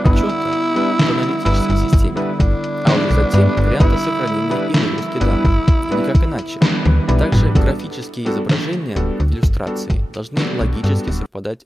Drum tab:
HH |xxxxxxxxxxxxxxxx|xxxxxxxxxxxxxxxx|xxxxxxxxxxxxxxxx|
SD |----o-------o---|----o-------o---|----o-------o---|
T1 |----------------|------------oo--|----------------|
T2 |----------------|---------------o|----------------|
BD |o-------o-o-----|o------oo-o-----|o-------o-o-----|